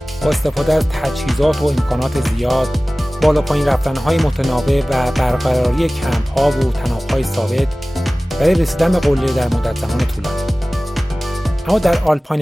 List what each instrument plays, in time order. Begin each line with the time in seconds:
Already playing: fm bass F1, grand piano F3 F4 A4 C5 E5
0.08 open hi-hat, ride, tambourine
0.21 fm bass F1, grand piano F3 F4 A4 C5 E5, closed hi-hat, tambourine, high conga, shaker
0.32 kick, clap, closed hi-hat, shaker
0.46 closed hi-hat, shaker
0.57 fm bass E1, grand piano E3 E4 G4 B4 D5, open hi-hat, ride, tambourine, high conga
0.70 tambourine, shaker
0.80 kick, closed hi-hat, tambourine, shaker
0.94 fm bass E1, grand piano E3 E4 G4 B4 D5, closed hi-hat, shaker
1.05 muted trumpet G4, open hi-hat, ride, tambourine, high conga
1.18 muted trumpet G4, tambourine, shaker
1.29 kick, clap, closed hi-hat, tambourine, shaker
1.42 fm bass D2, grand piano D3 F4 A4 C5 F5, muted trumpet G4, closed hi-hat, high conga, shaker
1.53 open hi-hat, ride, tambourine
1.66 tambourine, shaker
1.77 fm bass D2, grand piano D3 F4 A4 C5 D5, muted trumpet A4, kick, closed hi-hat, tambourine, high conga, shaker
1.91 closed hi-hat, shaker
2.02 open hi-hat, ride, tambourine
2.15 fm bass D2, grand piano D3 F4 A4 C5 D5, closed hi-hat, tambourine, high conga, shaker
2.26 kick, clap, closed hi-hat, tambourine, shaker
2.39 closed hi-hat, shaker
2.50 fm bass G1, grand piano G3 F4 A4 B4 D5, muted trumpet D5, open hi-hat, ride, tambourine, high conga
2.64 tambourine, shaker
2.74 kick, closed hi-hat, tambourine, shaker
2.87 fm bass G1, grand piano G3 F4 A4 B4 E5, closed hi-hat, shaker
2.98 muted trumpet D5, kick, open hi-hat, ride, tambourine, high conga
3.11 muted trumpet D5, tambourine, shaker
3.22 kick, clap, closed hi-hat, tambourine, shaker
3.36 fm bass G1, grand piano G3 F4 A4 B4 G5, closed hi-hat, high conga, shaker
3.47 muted trumpet D5, open hi-hat, ride, tambourine
3.60 tambourine, shaker
3.70 fm bass F1, grand piano F3 F4 A4 C5 E5, kick, closed hi-hat, tambourine, high conga, shaker
3.84 closed hi-hat, shaker
3.95 open hi-hat, ride, tambourine
4.08 fm bass F2, grand piano F3 F4 A4 C5 E5, closed hi-hat, tambourine, high conga, shaker
4.19 kick, clap, closed hi-hat, shaker
4.33 closed hi-hat, shaker
4.44 fm bass E1, grand piano E3 E4 G4 B4 D5, open hi-hat, ride, tambourine, high conga
4.57 tambourine, shaker
4.68 kick, closed hi-hat, tambourine, shaker
4.81 fm bass E1, grand piano E3 E4 G4 B4 D5, closed hi-hat, shaker
4.92 muted trumpet G4, open hi-hat, ride, tambourine, high conga
5.05 muted trumpet G4, tambourine, shaker
5.16 kick, clap, closed hi-hat, tambourine, shaker
5.29 fm bass D2, grand piano D3 F4 A4 C5 F5, muted trumpet G4, closed hi-hat, high conga, shaker
5.40 open hi-hat, ride, tambourine
5.54 tambourine, shaker
5.64 fm bass D2, grand piano D3 F4 A4 C5 D5, muted trumpet A4, kick, closed hi-hat, tambourine, high conga, shaker
5.78 closed hi-hat, shaker
5.89 open hi-hat, ride, tambourine
6.02 fm bass D2, grand piano D3 F4 A4 C5 D5, closed hi-hat, tambourine, high conga, shaker
6.13 kick, clap, closed hi-hat, shaker
6.26 closed hi-hat, shaker
6.37 fm bass G1, grand piano G3 F4 A4 B4 D5, muted trumpet B4, open hi-hat, ride, tambourine, high conga
6.51 tambourine, shaker
6.61 kick, closed hi-hat, tambourine, shaker
6.75 fm bass G1, grand piano G3 F4 A4 B4 E5, closed hi-hat, shaker
6.86 kick, open hi-hat, ride, tambourine, high conga
7.00 tambourine, shaker
7.10 kick, clap, closed hi-hat, tambourine, shaker
7.23 fm bass G2, grand piano G3 F4 A4 B4 G5, closed hi-hat, high conga, shaker
7.34 open hi-hat, ride, tambourine
7.47 tambourine, shaker
7.57 fm bass F1, grand piano F3 F4 A4 C5 E5, kick, closed hi-hat, tambourine, high conga, shaker
7.71 closed hi-hat, shaker
7.82 open hi-hat, ride, tambourine
7.95 fm bass F2, grand piano F3 F4 A4 C5 E5, closed hi-hat, tambourine, high conga, shaker
8.07 kick, clap, closed hi-hat, tambourine, shaker
8.20 closed hi-hat, shaker
8.30 fm bass E1, grand piano E3 E4 G4 B4 D5, open hi-hat, ride, tambourine, high conga
8.44 tambourine, shaker
8.55 kick, closed hi-hat, tambourine, shaker
8.68 fm bass E1, grand piano E3 E4 G4 B4 D5, closed hi-hat, shaker
8.79 muted trumpet G4, open hi-hat, ride, tambourine, high conga
8.92 muted trumpet G4, tambourine, shaker
9.03 kick, clap, closed hi-hat, shaker
9.16 fm bass D2, grand piano D3 F4 A4 C5 F5, muted trumpet G4, closed hi-hat, high conga, shaker
9.27 open hi-hat, ride, tambourine
9.40 tambourine, shaker
9.51 fm bass D2, grand piano D3 F4 A4 C5 D5, muted trumpet A4, kick, closed hi-hat, tambourine, high conga, shaker
9.65 closed hi-hat, shaker
9.76 open hi-hat, ride, tambourine
9.89 fm bass D2, grand piano D3 F4 A4 C5 D5, closed hi-hat, tambourine, high conga, shaker
10.00 kick, clap, closed hi-hat, shaker
10.13 closed hi-hat, shaker
10.24 fm bass G1, grand piano G3 F4 A4 B4 D5, muted trumpet D5, open hi-hat, ride, tambourine, high conga
10.37 tambourine, shaker
10.48 kick, closed hi-hat, tambourine, shaker
10.62 fm bass G1, grand piano G3 F4 A4 B4 E5, closed hi-hat, shaker
10.72 muted trumpet D5, kick, open hi-hat, ride, tambourine, high conga
10.85 muted trumpet D5, tambourine, shaker
10.97 kick, clap, closed hi-hat, tambourine, shaker
11.10 fm bass G1, grand piano G3 F4 A4 B4 G5, closed hi-hat, high conga, shaker
11.21 muted trumpet D5, open hi-hat, ride, tambourine
11.34 tambourine, shaker
11.45 fm bass F1, grand piano F3 F4 A4 C5 E5, kick, closed hi-hat, tambourine, high conga, shaker
11.59 closed hi-hat, shaker
11.70 open hi-hat, ride, tambourine
11.82 fm bass F1, grand piano F3 F4 A4 C5 E5, closed hi-hat, tambourine, high conga, shaker
11.94 kick, clap, closed hi-hat, tambourine, shaker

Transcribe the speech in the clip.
با استفاده از تجهیزات و امکانات زیاد بالا پایین رفتنهای متناوب و برقراری کمپ ها و طناب های ثابت برای رسیدن به قله در مدت زمان طولانی. اما در alpine